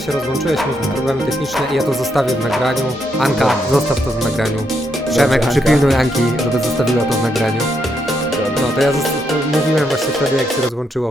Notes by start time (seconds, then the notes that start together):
Already playing: D#2 D#3 G#3 G5
0.10 C4 D#5, riser, shaker
0.23 C4 C5, shaker
0.34 D#3 G#3 D#4 F4 C5, shaker
0.47 C4, shaker
0.58 C4 A#4, clap, shaker
0.72 shaker
0.83 D#3 G#3 C4 D#4 F4 C5, shaker
0.95 C4, shaker
1.07 G#4, shaker
1.19 D#3 G#3 C4 D#4 F4 A#4 C5, shaker
1.31 D#3 G#3 C4 D#4 F4 C5, shaker
1.44 shaker
1.55 C4 G#4, clap, shaker
1.68 C4, shaker
1.79 D#3 G#3 D#4 F4 C5 D#5, shaker
1.92 C4, shaker
2.04 C4, shaker
2.17 shaker
2.28 D#3 G#3 C4 D#4 F4 C5, shaker
2.40 C4, shaker
2.52 clap, shaker
2.65 C4, shaker
2.76 D#3 G#3 C4 D#4 F4 C5, shaker
2.89 shaker
3.00 C4, shaker
3.13 D#3 G#3 C4 D#4 F4 C5, shaker
3.24 D#3 G#3 D#4 F4 C5, clap, shaker
3.37 G#4, shaker
3.48 C4 D#5, clap, shaker
3.62 shaker
3.73 D#3 G#3 C4 D#4 F4 C5 D5, shaker
3.86 C5, shaker
3.97 D#1 D#3 A#3 C4 G4 D5, snare, closed hi-hat, riser, shaker
4.10 closed hi-hat, shaker
4.21 D#3 A#3 C4 D#4 G4 C5, open hi-hat, shaker
4.34 C4, closed hi-hat, shaker
4.45 C5, snare, closed hi-hat, shaker
4.58 C4, closed hi-hat, shaker
4.70 D#3 A#3 C4 D#4 G4 C5, open hi-hat, shaker
4.82 closed hi-hat, shaker
4.94 C4 D#5, snare, closed hi-hat, shaker
5.06 D#3 A#3 C4 D#4 G4 C5, closed hi-hat, shaker
5.18 D#3 A#3 D#4 G4 C5, open hi-hat, shaker
5.31 C4, closed hi-hat, shaker
5.42 C4 G5, snare, closed hi-hat, shaker
5.55 closed hi-hat, shaker
5.66 D#3 A#3 C4 D#4 G4 C5 F5, open hi-hat, shaker
5.79 C4, closed hi-hat, shaker
5.91 D#1 F5, snare, closed hi-hat, shaker
6.03 C4, open hi-hat, shaker
6.15 D#3 A#3 C4 D#4 G4 C5, open hi-hat, shaker
6.27 closed hi-hat, shaker
6.39 C4 D#5, snare, closed hi-hat, shaker
6.52 C4, closed hi-hat, shaker
6.63 D#3 A#3 D#4 G4 C5, open hi-hat, shaker
6.76 C4, closed hi-hat, shaker
6.87 C4 G5, snare, closed hi-hat, shaker
7.00 D#3 A#3 D#4 G4 C5, closed hi-hat, shaker
7.12 D#3 A#3 C4 D#4 G4 C5, open hi-hat, shaker
7.24 C4, closed hi-hat, shaker
7.36 G5, snare, closed hi-hat, shaker
7.48 C4, closed hi-hat, shaker
7.60 D#3 A#3 C4 D#4 G4 C5 F5, open hi-hat, shaker
7.73 closed hi-hat, shaker
7.84 D#1 C4 F5, snare, closed hi-hat, shaker
7.97 C4, closed hi-hat, shaker
8.08 D#3 A#3 D#4 G4 C5, snare, open hi-hat, shaker
8.21 C4, closed hi-hat, shaker
8.32 C4 D#5, snare, closed hi-hat, shaker
8.45 closed hi-hat, shaker
8.57 D#3 A#3 C4 D#4 G4 C5, snare, open hi-hat, shaker
8.69 C4, closed hi-hat, shaker
8.81 G5, snare, closed hi-hat, shaker
8.94 D#3 A#3 C4 D#4 G4 C5, closed hi-hat, shaker
9.05 D#3 A#3 C4 D#4 G4 C5, snare, open hi-hat, shaker
9.18 closed hi-hat, shaker
9.29 C4 F5, snare, closed hi-hat, shaker
9.42 C4, closed hi-hat, shaker
9.53 D#3 A#3 D#4 G4 C5 D#5, snare, open hi-hat, shaker
9.66 C4, shaker
9.78 D#1 C4 D#5, snare, closed hi-hat, shaker
9.90 snare, open hi-hat, shaker
10.02 D#3 A#3 C4 D#4 G4 C5, snare, open hi-hat, shaker
10.15 C4, snare, closed hi-hat, shaker
10.26 C5, snare, closed hi-hat, shaker
10.39 C4, snare, closed hi-hat, shaker
10.50 D#3 A#3 C4 D#4 G4 C5, snare, open hi-hat, shaker
10.63 snare, closed hi-hat, shaker